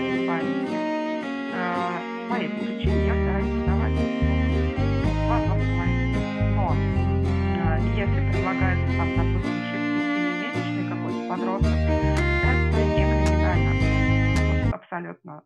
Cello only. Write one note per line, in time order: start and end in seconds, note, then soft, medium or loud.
0.00 0.41 C4 medium
0.40 0.66 C#4 medium
0.67 1.24 D#4 medium
1.23 1.79 C#4 medium
1.77 2.32 A#3 medium
2.31 2.72 G#3 medium
2.86 3.41 G3 medium
3.40 3.81 A#3 medium
3.80 4.76 C4 medium
4.76 5.05 C#4 medium
5.04 5.58 D#4 loud
5.59 6.15 C4 medium
6.13 6.68 G#3 medium
6.70 7.07 G3 medium
7.25 7.75 G3 medium
7.80 8.14 A#3 medium
8.13 8.23 C#4 medium
8.21 8.87 C4 medium
8.87 9.38 C4 medium
9.44 11.03 D4 medium
11.88 12.19 D#4 loud
12.18 12.72 F4 loud
12.74 13.57 D#4 loud
13.55 14.66 C4 loud
14.65 14.72 A#3 medium